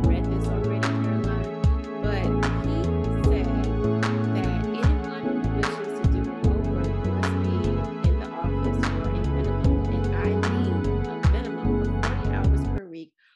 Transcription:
Already playing: A3 G#4
0.02 A1 E3 A3 B3 C#4 G#4 C#5 E5, kick, closed hi-hat
0.24 closed hi-hat
0.44 closed hi-hat
0.64 A2, closed hi-hat
0.84 clap, closed hi-hat
1.04 closed hi-hat
1.24 A1, closed hi-hat
1.44 closed hi-hat
1.64 kick, closed hi-hat
1.84 closed hi-hat
2.04 A1
2.23 E3 A3 B3 C#4 G#4, closed hi-hat
2.44 clap, closed hi-hat
2.64 A1, closed hi-hat
2.84 E2, closed hi-hat
3.04 A1, closed hi-hat
3.22 A1 E3 A3 B3 C#4 G#4 F#5, kick, closed hi-hat
3.44 closed hi-hat
3.64 closed hi-hat
3.84 A2, closed hi-hat
4.04 clap, closed hi-hat
4.24 closed hi-hat
4.44 A1, closed hi-hat
4.64 closed hi-hat
4.84 kick, clap, closed hi-hat
5.04 closed hi-hat
5.22 E3 A3 B3 C#4 G#4
5.44 A1, closed hi-hat
5.64 clap, closed hi-hat
5.84 closed hi-hat
6.04 A1, kick, closed hi-hat
6.24 closed hi-hat
6.42 F#1 E3 A3 B3 C#4 G#4 B4 E5, kick, closed hi-hat
6.64 closed hi-hat
6.84 closed hi-hat
7.04 F#2, closed hi-hat
7.24 clap, closed hi-hat
7.44 closed hi-hat
7.64 F#1, closed hi-hat
7.84 closed hi-hat
8.04 kick, closed hi-hat
8.25 closed hi-hat
8.44 F#1
8.64 E3 A3 B3 C#4 G#4, closed hi-hat
8.84 clap, closed hi-hat
9.04 F#1, closed hi-hat
9.24 C#2, closed hi-hat
9.44 F#1, closed hi-hat
9.63 F#1 E3 A3 B3 C#4 G#4 F#5, kick, closed hi-hat
9.85 closed hi-hat
10.04 closed hi-hat
10.24 F#2, closed hi-hat
10.44 clap, closed hi-hat
10.64 closed hi-hat
10.84 F#1, closed hi-hat
11.04 closed hi-hat
11.24 kick, clap, closed hi-hat
11.45 closed hi-hat
11.62 F#1 E3 A3 B3 C#4 G#4
11.84 closed hi-hat
12.04 clap, closed hi-hat
12.24 F#1, closed hi-hat
12.44 C#2, kick, closed hi-hat
12.65 F#1, closed hi-hat

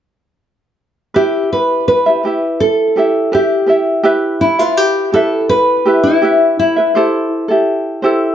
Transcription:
1.14 E4 G4 B4 E5
1.53 B4
1.88 B4
2.06 E4 G4 E5
2.23 E4 G4 B4 E5
2.60 A4
2.96 E4 G4 B4 E5
3.32 E4 G4 B4 E5
3.66 E4 G4 B4 E5
4.04 E4 G4 B4 E5
4.41 E4
4.59 E4 F4 B4 E5
4.77 G4
5.12 E4 G4 A4 B4 E5
5.49 B4
5.86 E4 G4 B4 E5
6.03 E4
6.22 E4 G4 B4 E5
6.59 E4
6.76 E4 B4 E5
6.95 E4 G4 A4 C5
7.48 E4 G4 A4
8.02 E4 G4 A4 C5

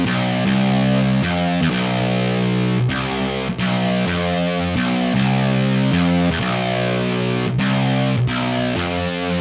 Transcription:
0.06 B1
0.45 C2
1.22 F2
1.61 E2
1.70 B1
2.79 B1
2.89 C2
3.50 B1
3.58 B1
4.07 F2
4.76 B1
5.14 C2
5.92 F2
6.31 E2
6.40 B1
7.47 B1
7.59 C2
8.17 B1
8.27 B1
8.75 F2

